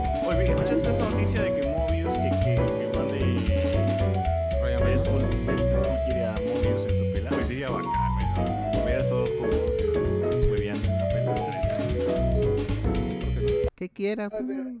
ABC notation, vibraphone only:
X:1
M:4/4
L:1/8
Q:"Swing" 1/4=228
K:F#phr
V:1 name="Vibraphone"
e2 c4- c z | z2 c2 e2 z f | e2 c4- c z | z2 c2 e2 z f |
e2 c4- c z | z2 c2 e3 z | B6 z2 | [K:G#phr] z2 c' ^a b =a g ^e |
f e d c B A F A | B A G F G4 | z2 e =d ^d f g e | d F B e d G z2 |
z4 z G B z |]